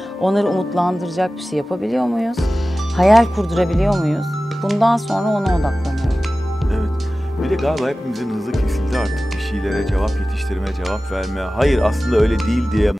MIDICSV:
0, 0, Header, 1, 6, 480
1, 0, Start_track
1, 0, Key_signature, -1, "minor"
1, 0, Tempo, 769231
1, 1490, Time_signature, 4, 2, 24, 8
1, 8068, End_track
2, 0, Start_track
2, 0, Title_t, "Synth bell"
2, 0, Program_c, 0, 98
2, 1741, Note_on_c, 0, 86, 86
2, 2223, Note_on_c, 0, 88, 86
2, 2230, Note_off_c, 0, 86, 0
2, 2462, Note_on_c, 0, 89, 104
2, 2464, Note_off_c, 0, 88, 0
2, 2703, Note_off_c, 0, 89, 0
2, 2704, Note_on_c, 0, 88, 90
2, 3181, Note_on_c, 0, 89, 94
2, 3191, Note_off_c, 0, 88, 0
2, 3422, Note_on_c, 0, 91, 111
2, 3423, Note_off_c, 0, 89, 0
2, 3902, Note_on_c, 0, 88, 89
2, 3910, Note_off_c, 0, 91, 0
2, 4591, Note_off_c, 0, 88, 0
2, 5582, Note_on_c, 0, 93, 110
2, 6062, Note_on_c, 0, 91, 94
2, 6070, Note_off_c, 0, 93, 0
2, 6511, Note_off_c, 0, 91, 0
2, 6784, Note_on_c, 0, 89, 101
2, 7264, Note_on_c, 0, 93, 116
2, 7271, Note_off_c, 0, 89, 0
2, 7502, Note_on_c, 0, 89, 101
2, 7504, Note_off_c, 0, 93, 0
2, 7743, Note_off_c, 0, 89, 0
2, 7744, Note_on_c, 0, 88, 97
2, 8068, Note_off_c, 0, 88, 0
2, 8068, End_track
3, 0, Start_track
3, 0, Title_t, "Analog synth pad"
3, 0, Program_c, 1, 89
3, 0, Note_on_c, 1, 57, 74
3, 0, Note_on_c, 1, 62, 78
3, 0, Note_on_c, 1, 72, 70
3, 0, Note_on_c, 1, 82, 73
3, 0, Note_on_c, 1, 86, 87
3, 1465, Note_off_c, 1, 57, 0
3, 1465, Note_off_c, 1, 86, 0
3, 1471, Note_off_c, 1, 72, 0
3, 1471, Note_off_c, 1, 82, 0
3, 1472, Note_off_c, 1, 62, 0
3, 1490, Note_on_c, 1, 67, 79
3, 1490, Note_on_c, 1, 84, 75
3, 1491, Note_on_c, 1, 79, 71
3, 3408, Note_on_c, 1, 86, 87
3, 5305, Note_off_c, 1, 67, 0
3, 5305, Note_off_c, 1, 79, 0
3, 5305, Note_off_c, 1, 84, 0
3, 5330, Note_on_c, 1, 69, 80
3, 5330, Note_on_c, 1, 79, 75
3, 5330, Note_on_c, 1, 87, 86
3, 7224, Note_off_c, 1, 86, 0
3, 7230, Note_off_c, 1, 79, 0
3, 7231, Note_off_c, 1, 69, 0
3, 7231, Note_off_c, 1, 87, 0
3, 7250, Note_on_c, 1, 84, 76
3, 7250, Note_on_c, 1, 86, 91
3, 7251, Note_on_c, 1, 58, 82
3, 7251, Note_on_c, 1, 81, 70
3, 8068, Note_off_c, 1, 58, 0
3, 8068, Note_off_c, 1, 81, 0
3, 8068, Note_off_c, 1, 84, 0
3, 8068, Note_off_c, 1, 86, 0
3, 8068, End_track
4, 0, Start_track
4, 0, Title_t, "Grand piano"
4, 0, Program_c, 2, 0
4, 0, Control_c, 2, 64, 127
4, 0, Note_on_c, 2, 60, 70
4, 0, Note_on_c, 2, 62, 81
4, 0, Note_on_c, 2, 72, 107
4, 0, Note_on_c, 2, 74, 98
4, 270, Note_off_c, 2, 60, 0
4, 285, Note_off_c, 2, 74, 0
4, 285, Note_on_c, 2, 74, 91
4, 291, Note_on_c, 2, 50, 52
4, 295, Note_on_c, 2, 57, 51
4, 299, Note_on_c, 2, 60, 61
4, 300, Note_off_c, 2, 62, 0
4, 300, Note_on_c, 2, 62, 70
4, 302, Note_off_c, 2, 72, 0
4, 1223, Note_off_c, 2, 74, 0
4, 1230, Note_off_c, 2, 62, 0
4, 1465, Note_off_c, 2, 50, 0
4, 1467, Note_off_c, 2, 57, 0
4, 1469, Note_off_c, 2, 60, 0
4, 1480, Note_on_c, 2, 53, 108
4, 1487, Note_on_c, 2, 57, 97
4, 1495, Note_on_c, 2, 60, 102
4, 1498, Control_c, 2, 64, 0
4, 1503, Note_on_c, 2, 64, 100
4, 1510, Note_on_c, 2, 67, 119
4, 1606, Control_c, 2, 64, 127
4, 1805, Note_off_c, 2, 53, 0
4, 1808, Note_off_c, 2, 57, 0
4, 1812, Note_off_c, 2, 60, 0
4, 1816, Note_off_c, 2, 64, 0
4, 1820, Note_off_c, 2, 67, 0
4, 1841, Note_on_c, 2, 53, 67
4, 1849, Note_on_c, 2, 57, 59
4, 1855, Note_on_c, 2, 60, 61
4, 1863, Note_on_c, 2, 64, 57
4, 1871, Note_on_c, 2, 67, 69
4, 2165, Note_off_c, 2, 53, 0
4, 2169, Note_off_c, 2, 57, 0
4, 2173, Note_off_c, 2, 60, 0
4, 2176, Note_off_c, 2, 64, 0
4, 2180, Note_off_c, 2, 67, 0
4, 2200, Note_on_c, 2, 53, 74
4, 2207, Note_on_c, 2, 57, 68
4, 2215, Note_on_c, 2, 60, 65
4, 2223, Note_on_c, 2, 64, 69
4, 2230, Note_on_c, 2, 69, 84
4, 3058, Note_off_c, 2, 53, 0
4, 3061, Note_off_c, 2, 57, 0
4, 3065, Note_off_c, 2, 60, 0
4, 3069, Note_off_c, 2, 64, 0
4, 3073, Note_off_c, 2, 69, 0
4, 3401, Note_on_c, 2, 53, 96
4, 3409, Note_on_c, 2, 57, 87
4, 3416, Note_on_c, 2, 60, 82
4, 3424, Note_on_c, 2, 64, 90
4, 3431, Note_on_c, 2, 69, 109
4, 3725, Note_off_c, 2, 53, 0
4, 3729, Note_off_c, 2, 57, 0
4, 3733, Note_off_c, 2, 60, 0
4, 3737, Note_off_c, 2, 64, 0
4, 3741, Note_off_c, 2, 69, 0
4, 3761, Note_on_c, 2, 53, 69
4, 3768, Note_on_c, 2, 57, 65
4, 3775, Note_on_c, 2, 60, 64
4, 3783, Note_on_c, 2, 64, 60
4, 3791, Note_on_c, 2, 67, 74
4, 4085, Note_off_c, 2, 53, 0
4, 4089, Note_off_c, 2, 57, 0
4, 4092, Note_off_c, 2, 60, 0
4, 4096, Note_off_c, 2, 64, 0
4, 4100, Note_off_c, 2, 67, 0
4, 4120, Note_on_c, 2, 53, 69
4, 4128, Note_on_c, 2, 57, 64
4, 4136, Note_on_c, 2, 60, 67
4, 4143, Note_on_c, 2, 64, 63
4, 4151, Note_on_c, 2, 67, 76
4, 4552, Note_off_c, 2, 53, 0
4, 4555, Note_off_c, 2, 57, 0
4, 4559, Note_off_c, 2, 60, 0
4, 4563, Note_off_c, 2, 64, 0
4, 4567, Note_off_c, 2, 67, 0
4, 4601, Note_on_c, 2, 53, 89
4, 4609, Note_on_c, 2, 57, 80
4, 4616, Note_on_c, 2, 60, 80
4, 4624, Note_on_c, 2, 64, 82
4, 4631, Note_on_c, 2, 67, 96
4, 4855, Note_on_c, 2, 74, 60
4, 4860, Note_off_c, 2, 67, 0
4, 4967, Note_off_c, 2, 74, 0
4, 4975, Note_on_c, 2, 72, 68
4, 5086, Note_off_c, 2, 72, 0
4, 5095, Note_on_c, 2, 69, 74
4, 5206, Note_off_c, 2, 69, 0
4, 5216, Note_on_c, 2, 67, 64
4, 5245, Note_off_c, 2, 53, 0
4, 5249, Note_off_c, 2, 57, 0
4, 5253, Note_off_c, 2, 60, 0
4, 5256, Note_off_c, 2, 64, 0
4, 5321, Note_on_c, 2, 51, 113
4, 5329, Note_on_c, 2, 57, 110
4, 5336, Note_on_c, 2, 60, 108
4, 5338, Control_c, 2, 64, 0
4, 5342, Note_off_c, 2, 67, 0
4, 5343, Note_on_c, 2, 62, 107
4, 5352, Note_on_c, 2, 67, 125
4, 5464, Control_c, 2, 64, 127
4, 5645, Note_off_c, 2, 51, 0
4, 5649, Note_off_c, 2, 57, 0
4, 5653, Note_off_c, 2, 60, 0
4, 5656, Note_off_c, 2, 62, 0
4, 5661, Note_off_c, 2, 67, 0
4, 5679, Note_on_c, 2, 51, 63
4, 5688, Note_on_c, 2, 57, 61
4, 5695, Note_on_c, 2, 60, 56
4, 5702, Note_on_c, 2, 62, 60
4, 5711, Note_on_c, 2, 69, 72
4, 6004, Note_off_c, 2, 51, 0
4, 6009, Note_off_c, 2, 57, 0
4, 6012, Note_off_c, 2, 60, 0
4, 6016, Note_off_c, 2, 62, 0
4, 6020, Note_off_c, 2, 69, 0
4, 6041, Note_on_c, 2, 51, 77
4, 6048, Note_on_c, 2, 57, 69
4, 6056, Note_on_c, 2, 60, 67
4, 6063, Note_on_c, 2, 62, 68
4, 6071, Note_on_c, 2, 65, 67
4, 6101, Note_off_c, 2, 65, 0
4, 6112, Note_on_c, 2, 67, 85
4, 6898, Note_off_c, 2, 51, 0
4, 6902, Note_off_c, 2, 57, 0
4, 6906, Note_off_c, 2, 60, 0
4, 6909, Note_off_c, 2, 62, 0
4, 6934, Note_off_c, 2, 67, 0
4, 7241, Note_on_c, 2, 53, 93
4, 7248, Note_on_c, 2, 58, 86
4, 7257, Control_c, 2, 64, 0
4, 7257, Note_on_c, 2, 60, 83
4, 7264, Note_on_c, 2, 62, 91
4, 7271, Note_on_c, 2, 69, 106
4, 7348, Control_c, 2, 64, 127
4, 7565, Note_off_c, 2, 53, 0
4, 7569, Note_off_c, 2, 58, 0
4, 7573, Note_off_c, 2, 60, 0
4, 7577, Note_off_c, 2, 62, 0
4, 7580, Note_off_c, 2, 69, 0
4, 7602, Note_on_c, 2, 53, 71
4, 7610, Note_on_c, 2, 58, 65
4, 7617, Note_on_c, 2, 60, 63
4, 7624, Note_on_c, 2, 62, 60
4, 7632, Note_on_c, 2, 69, 74
4, 7926, Note_off_c, 2, 53, 0
4, 7930, Note_off_c, 2, 58, 0
4, 7933, Note_off_c, 2, 60, 0
4, 7937, Note_off_c, 2, 62, 0
4, 7941, Note_off_c, 2, 69, 0
4, 7961, Note_on_c, 2, 53, 69
4, 7968, Note_on_c, 2, 58, 63
4, 7976, Note_on_c, 2, 60, 65
4, 7984, Note_on_c, 2, 62, 65
4, 7992, Note_on_c, 2, 69, 74
4, 8068, Note_off_c, 2, 53, 0
4, 8068, Note_off_c, 2, 58, 0
4, 8068, Note_off_c, 2, 60, 0
4, 8068, Note_off_c, 2, 62, 0
4, 8068, Note_off_c, 2, 69, 0
4, 8068, End_track
5, 0, Start_track
5, 0, Title_t, "808-style bass"
5, 0, Program_c, 3, 38
5, 1492, Note_on_c, 3, 38, 110
5, 2306, Note_off_c, 3, 38, 0
5, 2332, Note_on_c, 3, 50, 104
5, 3386, Note_off_c, 3, 50, 0
5, 3412, Note_on_c, 3, 38, 109
5, 3756, Note_off_c, 3, 38, 0
5, 3773, Note_on_c, 3, 38, 104
5, 4117, Note_off_c, 3, 38, 0
5, 4131, Note_on_c, 3, 38, 106
5, 4825, Note_off_c, 3, 38, 0
5, 5332, Note_on_c, 3, 36, 112
5, 6146, Note_off_c, 3, 36, 0
5, 6172, Note_on_c, 3, 36, 107
5, 7226, Note_off_c, 3, 36, 0
5, 7253, Note_on_c, 3, 38, 109
5, 7597, Note_off_c, 3, 38, 0
5, 7613, Note_on_c, 3, 38, 104
5, 7957, Note_off_c, 3, 38, 0
5, 7972, Note_on_c, 3, 38, 104
5, 8068, Note_off_c, 3, 38, 0
5, 8068, End_track
6, 0, Start_track
6, 0, Title_t, "Drums"
6, 1489, Note_on_c, 9, 42, 72
6, 1489, Note_on_c, 9, 49, 95
6, 1490, Note_on_c, 9, 36, 118
6, 1552, Note_off_c, 9, 36, 0
6, 1552, Note_off_c, 9, 42, 0
6, 1552, Note_off_c, 9, 49, 0
6, 1729, Note_on_c, 9, 42, 49
6, 1792, Note_off_c, 9, 42, 0
6, 1809, Note_on_c, 9, 42, 52
6, 1871, Note_off_c, 9, 42, 0
6, 1890, Note_on_c, 9, 42, 53
6, 1952, Note_off_c, 9, 42, 0
6, 1969, Note_on_c, 9, 42, 59
6, 1977, Note_on_c, 9, 26, 117
6, 2031, Note_off_c, 9, 42, 0
6, 2040, Note_off_c, 9, 26, 0
6, 2330, Note_on_c, 9, 36, 102
6, 2392, Note_off_c, 9, 36, 0
6, 2448, Note_on_c, 9, 42, 75
6, 2510, Note_off_c, 9, 42, 0
6, 2817, Note_on_c, 9, 37, 91
6, 2879, Note_off_c, 9, 37, 0
6, 2929, Note_on_c, 9, 42, 72
6, 2937, Note_on_c, 9, 26, 106
6, 2991, Note_off_c, 9, 42, 0
6, 3000, Note_off_c, 9, 26, 0
6, 3169, Note_on_c, 9, 42, 64
6, 3231, Note_off_c, 9, 42, 0
6, 3409, Note_on_c, 9, 42, 69
6, 3410, Note_on_c, 9, 36, 123
6, 3471, Note_off_c, 9, 42, 0
6, 3472, Note_off_c, 9, 36, 0
6, 3650, Note_on_c, 9, 42, 50
6, 3712, Note_off_c, 9, 42, 0
6, 3730, Note_on_c, 9, 42, 52
6, 3770, Note_on_c, 9, 36, 91
6, 3793, Note_off_c, 9, 42, 0
6, 3810, Note_on_c, 9, 42, 50
6, 3833, Note_off_c, 9, 36, 0
6, 3872, Note_off_c, 9, 42, 0
6, 3889, Note_on_c, 9, 42, 62
6, 3897, Note_on_c, 9, 26, 121
6, 3951, Note_off_c, 9, 42, 0
6, 3959, Note_off_c, 9, 26, 0
6, 4129, Note_on_c, 9, 36, 97
6, 4191, Note_off_c, 9, 36, 0
6, 4368, Note_on_c, 9, 42, 79
6, 4431, Note_off_c, 9, 42, 0
6, 4737, Note_on_c, 9, 37, 91
6, 4799, Note_off_c, 9, 37, 0
6, 4849, Note_on_c, 9, 42, 71
6, 4857, Note_on_c, 9, 26, 112
6, 4911, Note_off_c, 9, 42, 0
6, 4919, Note_off_c, 9, 26, 0
6, 5089, Note_on_c, 9, 42, 66
6, 5152, Note_off_c, 9, 42, 0
6, 5330, Note_on_c, 9, 36, 121
6, 5330, Note_on_c, 9, 42, 73
6, 5392, Note_off_c, 9, 42, 0
6, 5393, Note_off_c, 9, 36, 0
6, 5570, Note_on_c, 9, 42, 52
6, 5632, Note_off_c, 9, 42, 0
6, 5650, Note_on_c, 9, 42, 48
6, 5712, Note_off_c, 9, 42, 0
6, 5730, Note_on_c, 9, 42, 51
6, 5793, Note_off_c, 9, 42, 0
6, 5810, Note_on_c, 9, 42, 60
6, 5818, Note_on_c, 9, 26, 113
6, 5872, Note_off_c, 9, 42, 0
6, 5881, Note_off_c, 9, 26, 0
6, 6171, Note_on_c, 9, 36, 105
6, 6233, Note_off_c, 9, 36, 0
6, 6289, Note_on_c, 9, 42, 76
6, 6351, Note_off_c, 9, 42, 0
6, 6658, Note_on_c, 9, 37, 98
6, 6720, Note_off_c, 9, 37, 0
6, 6770, Note_on_c, 9, 42, 65
6, 6779, Note_on_c, 9, 26, 112
6, 6832, Note_off_c, 9, 42, 0
6, 6841, Note_off_c, 9, 26, 0
6, 7010, Note_on_c, 9, 42, 61
6, 7072, Note_off_c, 9, 42, 0
6, 7250, Note_on_c, 9, 42, 74
6, 7251, Note_on_c, 9, 36, 114
6, 7312, Note_off_c, 9, 42, 0
6, 7313, Note_off_c, 9, 36, 0
6, 7491, Note_on_c, 9, 42, 59
6, 7553, Note_off_c, 9, 42, 0
6, 7610, Note_on_c, 9, 42, 36
6, 7611, Note_on_c, 9, 36, 88
6, 7673, Note_off_c, 9, 42, 0
6, 7674, Note_off_c, 9, 36, 0
6, 7729, Note_on_c, 9, 42, 62
6, 7738, Note_on_c, 9, 26, 112
6, 7792, Note_off_c, 9, 42, 0
6, 7800, Note_off_c, 9, 26, 0
6, 7970, Note_on_c, 9, 36, 98
6, 8032, Note_off_c, 9, 36, 0
6, 8068, End_track
0, 0, End_of_file